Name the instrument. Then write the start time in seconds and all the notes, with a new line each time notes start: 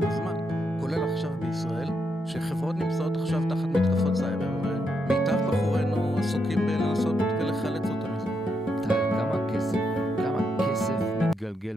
nylon-string guitar
0.01 A2 G#4
0.49 E3
0.96 E4 A4
1.41 E3
1.88 A3
2.35 E3
2.80 E4 A4
3.29 E3
3.75 F#2 B4
3.97 A3
4.19 A3 C#4
4.41 C#3
4.63 A3
4.87 C#3
5.10 A3 C#4 C#5
5.31 A3
5.52 G#2 B4
5.74 B3
5.95 B3 F4
6.17 G#3
6.36 B3
6.57 G#3
6.79 B3 F4
6.98 B3
7.19 A2 A4
7.41 C#4
7.63 C#4 F#4
7.83 A3
8.05 C#4
8.26 A3
8.47 C#4 F#4
8.67 C#4
8.90 A2 C#5
9.11 A3
9.33 C#4 F#4
9.54 C#4
9.74 A3 A4
9.96 C#4
10.18 C#4 F#4
10.39 A3
10.59 A2 C#5
10.80 A3
11.01 A3 E4
11.20 E3